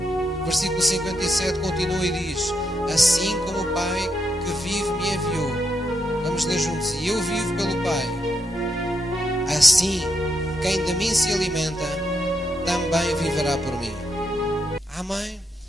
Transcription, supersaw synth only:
0.00 0.54 F#4 loud
0.58 1.19 A#4 loud
1.17 1.67 G#4 loud
1.69 1.76 G#4 medium
1.75 2.17 F#4 loud
2.34 2.89 G#4 loud
2.93 3.48 B4 loud
3.52 4.07 A#4 loud
4.11 4.52 G#4 loud
4.70 5.31 G#4 loud
5.29 5.90 B4 loud
5.88 6.48 A#4 loud
6.46 6.87 G#4 loud
7.05 7.66 F4 loud
7.64 8.22 A#4 loud
8.23 8.36 A#4 loud
8.52 9.13 F4 medium
9.11 9.66 F#4 medium
9.99 10.57 A#4 loud
10.58 11.13 A#4 loud
11.17 11.58 F#4 loud
11.76 12.67 C#5 loud
12.64 12.94 B4 loud
12.93 13.21 A#4 loud
13.23 13.78 G#4 medium
14.11 14.71 G#4 medium
14.69 14.78 B4 loud

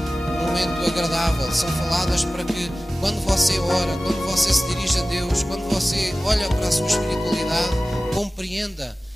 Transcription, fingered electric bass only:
0.00 0.90 C#2 loud
1.28 1.59 A#1 medium
1.69 2.10 D#2 medium
2.09 2.24 C#2 medium
2.89 3.20 F1 medium
3.29 4.46 F#1 loud
4.50 4.81 B1 medium
4.90 5.21 A#1 loud
5.31 5.46 C#2 medium
5.72 6.02 A#1 medium
6.12 6.27 F#1 medium
6.51 7.68 G#1 medium
7.73 8.03 A#1 medium
8.13 8.18 G#1 medium

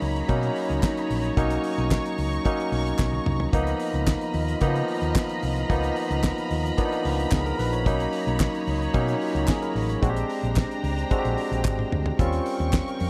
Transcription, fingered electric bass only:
0.02 0.21 C#2 medium
0.29 0.48 B2 loud
0.70 0.79 C#2 medium
1.10 1.29 A#1 medium
1.37 1.56 B1 loud
1.78 1.97 B1 loud
2.18 2.37 C#2 medium
2.72 2.91 B1 medium
2.99 3.18 B1 medium
3.26 3.45 C2 loud
3.53 3.72 C#2 medium
3.94 4.13 C#2 medium
4.34 4.53 D#2 loud
4.62 4.81 C#3 loud
5.02 5.11 D#2 medium
5.43 5.62 C2 loud
5.70 5.89 C#2 loud
6.10 6.29 C#2 loud
6.51 6.70 D#2 medium
7.05 7.24 C#2 medium
7.32 7.51 C#2 medium
7.59 7.86 A#1 medium
7.86 8.05 B1 medium
8.27 8.46 B1 loud
8.67 8.86 C#2 medium
8.94 9.14 B2 loud
9.35 9.44 C#2 medium
9.75 9.94 A1 medium
10.03 10.22 A#1 loud
10.43 10.62 A#1 loud
10.84 11.03 C#2 loud
11.25 11.34 A#1 medium
11.51 11.65 A#1 medium
11.65 11.84 G#1 medium
11.92 12.11 D2 medium
12.19 12.38 D#2 loud
12.60 12.79 D#2 loud
13.01 13.09 F2 loud

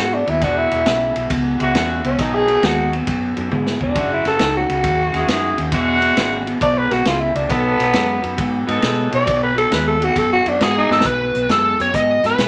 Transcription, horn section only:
0.41 0.97 G#3 medium
0.41 0.98 D4 medium
0.41 0.98 E4 medium
0.41 0.98 F#4 loud
1.59 2.09 G#3 medium
1.59 2.10 D4 medium
1.59 2.10 E4 medium
1.59 2.10 F#4 loud
2.17 2.95 A3 medium
2.17 2.95 B3 medium
2.17 2.96 C#4 medium
2.17 2.96 D#4 loud
3.94 4.51 G#3 medium
3.94 4.51 A#3 medium
3.94 4.52 E4 medium
3.94 4.52 F#4 medium
5.13 5.63 G#3 medium
5.13 5.64 A#3 medium
5.13 5.64 E4 medium
5.13 5.64 G#4 medium
5.71 6.49 G#3 loud
5.71 6.49 D4 loud
5.71 6.50 E4 loud
5.71 6.50 F#4 loud
7.48 8.05 B3 loud
7.48 8.06 C#4 medium
7.48 8.06 D#4 medium
7.48 8.06 A4 loud
8.67 9.17 B3 loud
8.67 9.18 C#4 medium
8.67 9.18 D#4 medium
8.67 9.19 A4 loud

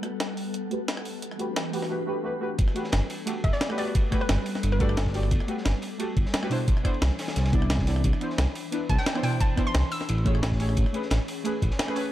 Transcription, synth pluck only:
3.44 3.51 E5 medium
3.53 3.73 D5 medium
3.78 3.99 D5 medium
4.21 4.46 B4 medium
4.72 4.79 B4 medium
4.81 5.15 A4 medium
8.90 8.97 A5 medium
8.98 9.19 G5 medium
9.24 9.44 G5 medium
9.41 9.61 A5 medium
9.67 9.87 C6 medium
9.92 10.12 E6 medium

